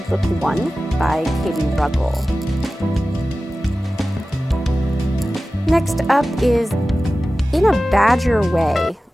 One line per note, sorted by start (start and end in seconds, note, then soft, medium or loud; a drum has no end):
0.00 7.35 C3 medium
0.00 7.35 B3 medium
0.00 7.35 D5 medium
0.00 7.36 E5 medium
0.08 0.42 G2 medium
0.23 0.35 E3 medium
0.23 0.35 G3 medium
0.23 0.36 B3 medium
0.23 0.36 E4 medium
0.23 kick medium
0.23 hi-hat pedal medium
0.23 ride medium
0.23 low conga medium
0.41 0.56 B1 medium
0.41 0.63 E3 medium
0.41 0.63 G3 medium
0.41 0.64 B3 medium
0.41 0.64 D4 medium
0.41 ride medium
0.57 ride medium
0.57 low conga medium
0.76 1.10 E3 medium
0.76 1.10 G3 medium
0.76 1.10 B3 medium
0.76 1.10 E4 medium
0.76 muted fingered electric bass stroke soft
0.91 1.08 C2 medium
0.91 1.24 F#5 medium
0.91 kick medium
0.91 hi-hat pedal medium
0.91 ride medium
1.10 snare soft
1.10 ride soft
1.25 1.42 C2 medium
1.25 1.94 E3 medium
1.25 1.94 G3 medium
1.25 1.94 B3 medium
1.25 1.94 E4 loud
1.25 1.48 G5 medium
1.25 snare medium
1.25 ride medium
1.44 muted fingered electric bass stroke soft
1.44 high conga medium
1.50 1.71 E5 medium
1.59 1.76 C2 medium
1.59 hi-hat pedal medium
1.59 ride medium
1.73 1.93 D5 medium
1.78 muted fingered electric bass stroke soft
1.78 kick medium
1.78 snare soft
1.78 ride medium
1.94 2.24 C2 medium
1.94 kick loud
1.94 ride medium
2.28 2.62 E3 medium
2.28 2.62 G3 medium
2.28 2.63 B3 medium
2.28 2.63 E4 medium
2.28 kick medium
2.28 hi-hat pedal medium
2.28 ride medium
2.28 high conga medium
2.47 2.61 C2 medium
2.47 snare soft
2.47 ride medium
2.63 snare medium
2.63 ride medium
2.80 3.16 G2 medium
2.80 3.70 E3 medium
2.80 3.70 G3 medium
2.80 3.70 B3 medium
2.80 3.71 E4 loud
2.80 high conga medium
2.96 kick medium
2.96 hi-hat pedal medium
2.96 ride soft
2.96 low conga medium
3.15 3.29 C2 medium
3.15 ride medium
3.31 ride medium
3.31 low conga medium
3.49 muted fingered electric bass stroke soft
3.64 3.94 G2 medium
3.64 kick medium
3.64 hi-hat pedal medium
3.64 ride medium
3.83 snare soft
3.98 4.15 G2 medium
3.98 snare loud
3.98 ride medium
4.17 high conga medium
4.32 4.49 C3 medium
4.32 hi-hat pedal medium
4.32 ride medium
4.32 low conga medium
4.51 4.62 E3 medium
4.51 4.62 G3 medium
4.51 4.62 B3 medium
4.51 4.62 E4 loud
4.51 kick medium
4.66 5.21 C2 loud
4.66 5.34 E3 medium
4.66 5.35 G3 medium
4.66 5.35 B3 medium
4.66 5.35 E4 medium
4.66 kick loud
4.66 ride medium
4.99 hi-hat pedal medium
4.99 ride medium
4.99 high conga medium
5.18 5.33 A2 medium
5.18 ride medium
5.34 snare medium
5.34 ride medium
5.54 5.89 G2 medium
5.68 5.81 E3 medium
5.68 5.81 G3 medium
5.68 5.81 B3 medium
5.68 5.82 E4 medium
5.68 kick medium
5.68 hi-hat pedal medium
5.68 ride medium
5.68 low conga medium
5.87 6.01 B1 medium
5.87 6.09 E3 medium
5.87 6.10 G3 medium
5.87 6.10 B3 medium
5.87 6.10 E4 loud
5.87 ride medium
6.02 high tom medium
6.21 6.55 E3 medium
6.21 6.55 G3 medium
6.21 6.55 B3 medium
6.21 6.55 D4 medium
6.21 muted fingered electric bass stroke soft
6.21 snare medium
6.21 high conga medium
6.37 6.53 C2 medium
6.37 snare medium
6.37 hi-hat pedal medium
6.55 mid tom medium
6.71 6.88 F#2 medium
6.71 7.39 E3 loud
6.71 7.39 G3 medium
6.71 7.39 B3 medium
6.71 7.39 D4 medium
6.71 mid tom medium
6.89 7.04 E2 medium
6.89 kick medium
6.89 high conga medium
7.04 7.22 D2 medium
7.04 floor tom medium
7.04 hi-hat pedal medium
7.04 low conga medium
7.24 7.38 C2 medium
7.24 floor tom medium
7.39 7.76 C2 medium
7.39 kick loud
7.39 crash medium
7.57 8.02 E3 medium
7.57 8.02 G3 medium
7.57 8.02 B3 medium
7.57 8.03 D4 medium
7.57 high conga medium
7.72 7.90 G2 medium
7.72 8.79 C5 medium
7.72 hi-hat pedal medium
7.72 ride soft
7.92 muted fingered electric bass stroke soft
7.92 kick medium
8.08 8.83 E2 medium
8.08 snare medium
8.08 ride medium
8.26 8.71 B2 medium
8.26 8.71 E3 medium
8.26 8.70 G3 medium
8.26 8.71 D4 medium
8.26 kick medium
8.42 snare soft
8.42 hi-hat pedal medium
8.42 ride soft
8.42 low conga medium
8.61 ride medium
8.76 8.90 E5 medium
8.76 ride medium